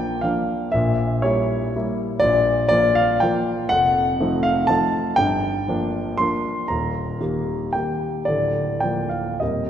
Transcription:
grand piano
Already playing: A#1 A#2 F3 A#3 D4 D5 G5
0.21 F3 A#3 D4 F5
0.72 A#1 A#2 E5
1.22 G3 A#3 E4 C#5
1.76 G3 A#3 E4
2.20 A#1 A#2 D5
2.69 F3 A#3 F4 D5
2.95 F5
3.20 F3 A#3 F4 G5
3.69 F1 F2 F#5
4.20 F3 A3 D#4
4.43 F5
4.67 F3 A3 D#4 A5
5.16 G1 G2 G5
5.68 F3 A#3 D4
6.18 F3 A#3 D4 C6
6.68 D#1 D#2 A#5
7.21 D#3 A#3 G4
7.73 D#3 A#3 G4 G5
8.25 D1 D2 D5
8.80 F3 A#3 A#4 G5
9.09 F5
9.40 D#1 D#2 G3 C4 A#4 D#5

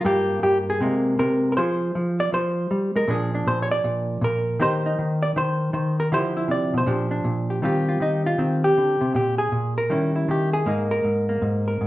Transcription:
hollow-body jazz guitar
0.01 G2 F4
0.05 G3 A#3 F4 G4
0.43 G2 G4
0.70 G#4
0.81 C3 G#3 A#3
1.19 C3 A#4
1.52 A#4
1.57 F3 F4 G#4 C5
1.95 F3
2.20 D5
2.32 F3 C5
2.71 G3
2.96 G#3 A#4
3.08 A#2 F3 D4 G#4
3.35 D4
3.47 A#2 C5
3.62 C#5
3.71 D5
3.84 A#2
4.21 A#2 A#4
4.59 D#3 A#3 D#4 G4 C5
4.86 D#4
4.99 D#3
5.23 D5
5.36 D#3 C5
5.73 D#3 C5
6.00 A#4
6.12 D3 F3 E4 G4 C5
6.37 E4
6.48 C3 D5
6.74 B2
6.78 C5
6.86 A#2 F3 D4 G4
7.11 D4
7.24 A#2
7.50 G4
7.62 D#3 G3 C4 F4 G4
7.89 F4
8.00 D#3 D#4
8.26 F4
8.38 D#3 C4
8.64 G4
8.78 D3
9.01 C3
9.14 A#2 G4
9.38 G#4
9.52 A#2
9.78 A#4
9.90 D#3 G3 C#4 E4
10.16 E4
10.28 D#3 G4
10.53 G#4
10.66 G#2 G#3 A#3 D#4
10.91 A#4
11.04 G#2
11.29 A#3
11.42 G#2
11.68 A#4
11.81 G#2

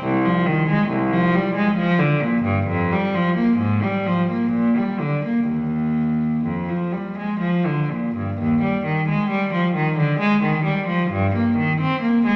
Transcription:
cello
0.03 C2
0.26 F3
0.46 D#3
0.70 G#3
0.89 C2
1.13 F3
1.35 G3
1.56 G#3
1.77 F3
1.99 D3
2.22 A#2
2.43 G2
2.68 F2
2.92 G3
3.15 F3
3.37 A#3
3.57 G#2
3.83 G3
4.07 F3
4.30 A#3
4.51 A#2
4.77 G3
5.00 D3
5.25 A#3
5.47 D#2
6.45 F2
6.69 F3
6.92 G3
7.18 G#3
7.41 F3
7.66 D3
7.91 A#2
8.16 G2
8.38 D#2
8.62 G3
8.86 D#3
9.09 G#3
9.30 G3
9.54 F3
9.75 D#3
9.99 D3
10.20 G#3
10.43 D#3
10.65 G3
10.87 F3
11.11 G2
11.36 A#3
11.58 D#3
11.81 C4
12.02 A#3
12.27 G#3

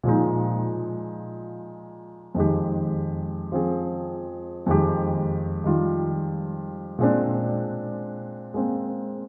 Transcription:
grand piano
0.04 A#2 F3 G#3
0.09 D#4
2.35 F2 D#3 G#3
2.40 G4
3.52 F3 C4 G#4
4.66 F2 D#3 G#3
4.71 G4
5.64 D#3 G3 F4
6.99 A#2 G#3 C4
7.03 D4
8.54 G#3 A#3 C4

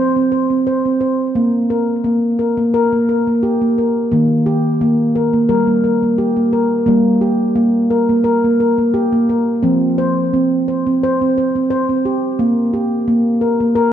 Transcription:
handpan
Already playing: F3 C5
0.16 C4
0.32 C5
0.50 C4
0.67 C5
0.85 C4
1.01 C5
1.35 A#3
1.70 A#4
2.04 A#3
2.39 A#4
2.57 A#3
2.74 A#4
2.92 A#3
3.09 A#4
3.27 A#3
3.43 G4
3.61 A#3
3.78 A#4
4.12 D#3 A#3
4.46 G4
4.81 A#3
5.15 A#4
5.33 A#3
5.49 G3 A#4
5.67 A#3
5.84 A#4
6.03 A#3
6.18 G4
6.37 A#3
6.53 A#4
6.86 G3 A#3
7.21 G4
7.56 A#3
7.90 A#4
8.09 A#3
8.24 A#4
8.44 A#3
8.60 A#4
8.78 A#3
8.94 G4
9.12 A#3
9.29 A#4
9.63 F3 C4
9.98 C5
10.34 C4
10.68 C5
10.87 C4
11.03 C5
11.21 C4
11.38 C5
11.55 C4
11.70 C5
11.89 C4
12.05 G4
12.39 A#3
12.73 G4
13.08 A#3
13.41 A#4
13.60 A#3
13.75 A#4

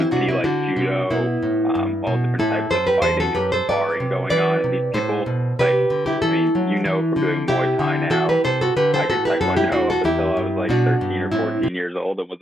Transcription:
nylon-string guitar
Already playing: C4 E4
0.11 C3 D4 F#4
0.28 C4 E4
0.44 D3 D4 F#4
0.77 C3
1.10 B2 B3 E4
1.43 A2
1.75 G2
2.07 B2
2.39 A2 E4 A4
2.70 F#2 A4 C5
2.87 G4 B4
3.02 E2 A4 C5
3.20 F#4 A4
3.35 F#2 G4 B4
3.52 A4 C5
3.69 G#2 B4 D5
4.00 C3
4.30 E3 B4 D5
4.64 C3
4.94 A2 A4 C5
5.26 B2
5.59 C3 G4 B4
5.90 D3
6.06 E4 G4
6.22 E3 E4 A4
6.55 F#3
6.85 E3
7.16 D3
7.48 C3 E4 G4
7.79 D3
8.10 E3 F#4 A4
8.29 G4 B4
8.44 C3 A4 C5
8.61 F#4 A4
8.76 D3 G4 B4
8.94 A4 C5
9.10 A2 F#4 A4
9.25 G4 B4
9.41 F#2 F#4 A4
9.57 E4 G4
9.72 E2 D4 F#4
9.90 F#4 A4
10.04 E2 E4 G4
10.37 G2
10.69 B2 D4 F#4
11.01 G2
11.32 A2 C4 E4
11.63 C3

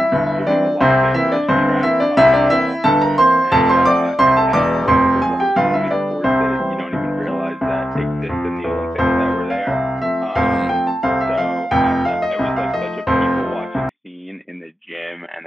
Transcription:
grand piano
Already playing: E4 E5
0.12 G1 G2
0.47 E3 G3 C4 D4 D5
0.81 C2 C3 C4 C5
1.14 E3 A#3 C4 E4 E5
1.32 D4 D5
1.49 G1 G2 C4 C5
1.83 E3 A#3 C4 E4 E5
2.00 D4 D5
2.17 C2 C3 E4 E5
2.33 D4 D5
2.50 E3 A#3 C4 E4 E5
2.84 G1 G2 A4 A5
3.01 A#4 A#5
3.18 E3 A#3 C4 C5 C6
3.52 F1 F2 A4 A5
3.69 C5 C6
3.86 F3 A3 C4 D5 D6
4.19 C2 C3 C5 C6
4.37 A4 A5
4.53 E1 E2 D5 D6
4.88 F1 F2 C5 C6
5.22 F3 G#3 C4 G#4 G#5
5.40 G4 G5
5.56 G1 G2 F4 F5
5.74 E4 E5
5.91 D3 G3 B3 D4 D5
6.24 C2 C3 C4 C5
6.59 E3 G3 C4
6.93 G1 G2
7.27 E3 G3 C4
7.61 C2 C3
7.95 D2 D3
8.29 F2 F3
8.64 E2 E3
8.98 F1 F2 F4 A4 C5
9.33 F3 A3 C4
9.50 F5
9.67 C2 C3
10.01 F3 A3 C4 E5
10.35 F1 F2 A4 C5 F5
10.69 F3 A3 C4 G5
10.87 A5
11.03 C2 C3 A4 C5 F5
11.21 E5
11.37 F3 A3 C4 F5
11.71 F1 F2 G5
12.05 F3 A3 D#4 F5
12.22 D#5
12.39 C2 C3
12.56 F5
12.74 F3 A3 D#4 D#5
13.07 F1 F2 F4 A4 C5
13.41 F3 A3 D#4
13.75 C2 C3

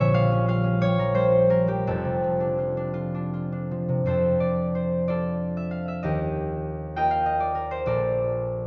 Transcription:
harp
Already playing: A#1 A#2 F4 C#5 F5 A#5
0.00 F3 E5
0.14 G3 F5
0.32 C#4
0.48 F4 F5
0.64 C#4
0.81 G3 C#5
0.98 F3 A#4
1.14 G3 C5
1.32 F4
1.50 C#4 A#4
1.67 F3 G4
1.87 F1 F2 A4
2.05 C3
2.24 F3
2.40 D4
2.58 F4
2.77 D4
2.94 F4
3.14 D4
3.34 F4
3.52 D4
3.71 F3
3.89 C3
4.06 F2 F4 A4 C5
4.40 D5
4.75 C5
5.08 D4 F4 A4 D5
5.57 E5
5.71 F5
5.88 E5
6.03 D#2 G4 A#4 D#5
6.96 A#3 F4 A#4 D#5 G5
7.11 F5
7.26 D#5
7.40 D5
7.55 A#4
7.71 C5
7.86 A#1 A4 A#4 D5

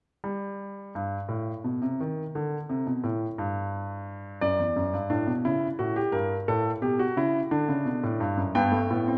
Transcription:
grand piano
0.24 G3
0.95 G2
1.29 A2
1.64 B2
1.82 C3
2.00 D#3
2.35 D3
2.69 C3
2.87 B2
3.04 A2
3.38 G2
4.41 F#2 D5
4.59 E2
4.76 F#2
4.93 G2
5.10 A2 D4
5.27 B2
5.45 C#3 E4
5.79 A2 F#4
5.96 G4
6.12 G2 A#4
6.48 A2 A4
6.82 B2 G4
6.99 F#4
7.17 C#3 E4
7.51 D3 D4
7.69 C#3
7.85 B2
8.04 A2
8.20 G2
8.37 F#2
8.55 G2 B3 G5
8.72 A3
8.91 A2 B3
9.08 C4

